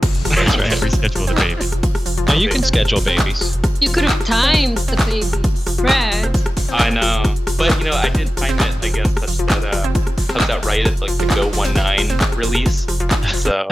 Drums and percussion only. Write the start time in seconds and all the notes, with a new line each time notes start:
0.03 kick, cross-stick, closed hi-hat, crash
0.14 closed hi-hat
0.25 cross-stick, closed hi-hat, open hi-hat
0.37 snare, closed hi-hat
0.48 kick, snare, clap, closed hi-hat
0.59 cross-stick, snare, closed hi-hat
0.70 closed hi-hat, open hi-hat
0.82 cross-stick, snare, closed hi-hat
0.93 kick, closed hi-hat
1.05 closed hi-hat
1.15 cross-stick, closed hi-hat, open hi-hat
1.26 snare, closed hi-hat
1.38 kick, cross-stick, snare, clap, closed hi-hat
1.50 closed hi-hat
1.61 closed hi-hat, open hi-hat
1.72 cross-stick, closed hi-hat
1.83 kick, closed hi-hat
1.95 cross-stick, open hi-hat
2.06 closed hi-hat, open hi-hat
2.17 closed hi-hat
2.28 kick, cross-stick, snare, clap, closed hi-hat
2.40 closed hi-hat
2.51 cross-stick, closed hi-hat, open hi-hat
2.63 closed hi-hat
2.73 kick, closed hi-hat
2.85 cross-stick, closed hi-hat
2.96 kick, snare, closed hi-hat, open hi-hat
3.08 cross-stick, snare, closed hi-hat
3.18 kick, snare, clap, closed hi-hat
3.30 closed hi-hat
3.41 cross-stick, closed hi-hat, open hi-hat
3.53 closed hi-hat
3.64 kick, cross-stick, closed hi-hat
3.75 closed hi-hat
3.86 closed hi-hat, open hi-hat
3.98 cross-stick, snare, closed hi-hat
4.08 kick, snare, clap, closed hi-hat
4.21 cross-stick, snare, closed hi-hat
4.31 closed hi-hat, open hi-hat
4.43 snare, closed hi-hat
4.54 kick, cross-stick, closed hi-hat
4.66 closed hi-hat
4.76 cross-stick, closed hi-hat, open hi-hat
4.88 snare, closed hi-hat
4.99 kick, snare, clap, closed hi-hat
5.11 cross-stick, closed hi-hat
5.21 closed hi-hat, open hi-hat
5.33 cross-stick, closed hi-hat
5.44 kick, closed hi-hat
5.56 open hi-hat
5.66 cross-stick, closed hi-hat, open hi-hat
5.78 closed hi-hat
5.89 kick, cross-stick, snare, clap, closed hi-hat
6.01 closed hi-hat
6.12 closed hi-hat, open hi-hat
6.23 cross-stick, closed hi-hat
6.34 kick, closed hi-hat
6.46 cross-stick, closed hi-hat
6.56 kick, snare, closed hi-hat, open hi-hat
6.68 snare, closed hi-hat
6.79 kick, cross-stick, snare, clap, closed hi-hat
6.91 closed hi-hat
7.02 cross-stick, closed hi-hat, open hi-hat
7.14 closed hi-hat
7.24 kick, cross-stick, closed hi-hat
7.36 closed hi-hat
7.47 cross-stick, closed hi-hat, open hi-hat
7.59 snare, closed hi-hat
7.70 kick, snare, clap, closed hi-hat
7.81 cross-stick, snare, closed hi-hat
7.92 closed hi-hat, open hi-hat
8.04 cross-stick, snare, closed hi-hat
8.15 kick, closed hi-hat
8.26 closed hi-hat
8.37 cross-stick, closed hi-hat, open hi-hat
8.49 snare, closed hi-hat
8.60 kick, cross-stick, snare, clap, closed hi-hat
8.71 closed hi-hat
8.82 closed hi-hat, open hi-hat
8.94 cross-stick, closed hi-hat
9.05 kick, closed hi-hat
9.17 cross-stick, open hi-hat
9.27 closed hi-hat, open hi-hat
9.39 closed hi-hat
9.50 kick, cross-stick, snare, clap, closed hi-hat
9.62 closed hi-hat
9.72 cross-stick, closed hi-hat, open hi-hat
9.84 closed hi-hat
9.95 kick, closed hi-hat
10.07 cross-stick, closed hi-hat
10.18 kick, snare, closed hi-hat, open hi-hat
10.29 cross-stick, snare, closed hi-hat
10.40 kick, snare, clap, closed hi-hat
10.51 closed hi-hat
10.63 cross-stick, closed hi-hat, open hi-hat
10.75 closed hi-hat
10.85 kick, cross-stick, closed hi-hat
10.97 closed hi-hat
11.08 closed hi-hat, open hi-hat
11.19 cross-stick, snare, closed hi-hat
11.30 kick, snare, clap, closed hi-hat
11.42 cross-stick, snare, closed hi-hat
11.53 snare, closed hi-hat, open hi-hat
11.64 snare, closed hi-hat
11.75 kick, cross-stick, snare, closed hi-hat
11.87 closed hi-hat
11.97 cross-stick, closed hi-hat, open hi-hat
12.10 snare, closed hi-hat
12.21 kick, snare, clap, closed hi-hat
12.32 cross-stick, closed hi-hat
12.43 closed hi-hat, open hi-hat
12.55 cross-stick, closed hi-hat
12.66 kick, closed hi-hat
12.77 closed hi-hat
12.88 cross-stick, closed hi-hat, open hi-hat
13.00 closed hi-hat
13.11 kick, cross-stick, snare, clap, closed hi-hat
13.23 closed hi-hat
13.33 closed hi-hat, open hi-hat
13.45 cross-stick, closed hi-hat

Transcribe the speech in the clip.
You right. can't reschedule the baby. Now you can schedule babies. You could have timed the baby. Brad. I know, but you know, I did time it, I guess, such that uh comes out right at like the Go One Nine release. So